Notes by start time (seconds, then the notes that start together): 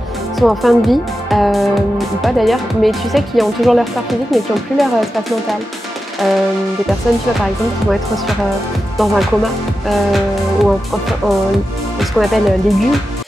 Already playing: F1 F3 A3 C4 F4 G4 A4 C5 D5, riser
0.14 F1 A3 F4 G4 C5 F5, snare, open hi-hat
0.26 closed hi-hat
0.38 kick, snare, closed hi-hat
0.49 F1 A3 F4 G4 C5 F5, closed hi-hat
0.61 open hi-hat
0.73 closed hi-hat
0.84 F1 A3 F4 G4 F5, kick, closed hi-hat
1.07 F1 A3 F4 G4 C5 G5, snare, open hi-hat
1.19 closed hi-hat
1.31 F1 A3 F4 G4 C5 F5, kick, snare, closed hi-hat
1.54 open hi-hat
1.66 F1 A3 F4 G4 C5 D5, closed hi-hat
1.77 kick, closed hi-hat
2.00 F1 A3 F4 G4 C5 F5, snare, open hi-hat
2.12 closed hi-hat
2.24 kick, snare, closed hi-hat
2.35 F1 A3 F4 G4 C5 F5, closed hi-hat
2.47 open hi-hat
2.59 snare, closed hi-hat
2.70 F1 A3 F4 G4 F5, kick, closed hi-hat
2.94 F2 A3 F4 G4 C5 G5, snare, open hi-hat
3.05 closed hi-hat
3.17 A#3 D4 F4 D5 F5, kick, snare, closed hi-hat
3.40 snare, open hi-hat
3.52 A#1 A#3 D4 F4 D5 F5, closed hi-hat
3.63 kick, snare, closed hi-hat
3.87 A#1 A#3 D4 F4 D5 F5, snare, open hi-hat
3.98 closed hi-hat
4.10 A#1 A#3 D4 F4 D5 F5, kick, snare, closed hi-hat
4.22 closed hi-hat
4.33 snare, open hi-hat
4.45 A#1 A#3 D4 F4 D5 F5, closed hi-hat
4.56 kick, snare, closed hi-hat
4.80 A#1 A#3 D4 F4 D5 F5, snare, open hi-hat
4.91 closed hi-hat
5.03 A#1 A#3 D4 F4 D5 F5, kick, snare, closed hi-hat
5.15 snare
5.26 snare, open hi-hat
5.38 A#1 A#3 D4 F4 D5 F5, snare, closed hi-hat
5.49 A#3 D4 F4 F5, kick, snare, closed hi-hat
5.61 snare
5.73 snare, open hi-hat
5.84 A#1 A#3 D4 F4 D5 F5, snare, closed hi-hat
5.96 A#3, kick, snare, closed hi-hat
6.02 snare
6.08 snare, closed hi-hat
6.13 snare
6.19 A#1 A#3 D4 F4 D5 F5, snare, open hi-hat
6.25 snare
6.31 snare, closed hi-hat
6.37 snare
6.42 A#3 D4 F4 D5 F5
6.54 high tom
6.66 A#3 D4 F4 D5 F5, mid tom
6.77 mid tom
6.89 F1 F3 A3 C4 F4 G4 A4 C5 F5, kick, closed hi-hat, crash, downlifter
7.01 closed hi-hat
7.12 open hi-hat
7.24 F1 A3 F4 G4 C5 D5, closed hi-hat
7.35 kick, clap, closed hi-hat
7.59 F1 A3 F4 G4 C5 F5, open hi-hat
7.70 closed hi-hat
7.82 kick, closed hi-hat
7.94 F1 A3 F4 G4 C5 F5
8.05 open hi-hat
8.17 closed hi-hat
8.28 F1 F4, kick, clap, closed hi-hat
8.40 finger snap
8.52 F1 A3 F4 G4 C5 G5, open hi-hat
8.64 closed hi-hat
8.75 F1 A3 F4 G4 C5 F5, kick, closed hi-hat
8.87 closed hi-hat
8.98 open hi-hat
9.10 F1 A3 F4 G4 C5 D5, closed hi-hat
9.21 kick, clap, closed hi-hat
9.45 F1 A3 F4 G4 C5 F5, open hi-hat
9.57 closed hi-hat
9.68 kick, closed hi-hat
9.80 F1 A3 F4 G4 C5 F5
9.91 open hi-hat
10.03 closed hi-hat
10.14 F1 A3 G4 C5, kick, clap, closed hi-hat
10.38 F2 A3 F4 G4 C5 G5, finger snap, open hi-hat
10.49 closed hi-hat
10.61 A#1 A#3 D4 F4 D5 F5, kick, closed hi-hat
10.73 closed hi-hat
10.84 open hi-hat
10.96 A#1 A#3 D4 F4 D5 F5, closed hi-hat
11.07 kick, clap, closed hi-hat
11.31 A#1 A#3 D4 F4 D5 F5, open hi-hat
11.43 closed hi-hat
11.54 kick, closed hi-hat
11.66 A#1 A#3 D4 F4 D5 F5
11.77 open hi-hat
11.89 closed hi-hat
12.00 A#1 A#3 D4 F4, kick, clap, closed hi-hat
12.12 finger snap
12.24 A#1 A#3 D4 F4 D5 G5, open hi-hat
12.36 closed hi-hat
12.47 A#1 A#3 D4 F4 F5, kick, closed hi-hat
12.59 closed hi-hat
12.70 open hi-hat
12.82 A#1 A#3 D4 F4 D5 F5, closed hi-hat
12.94 kick, clap, closed hi-hat
13.17 A#1 A#3 D4 F4 D5 F5, open hi-hat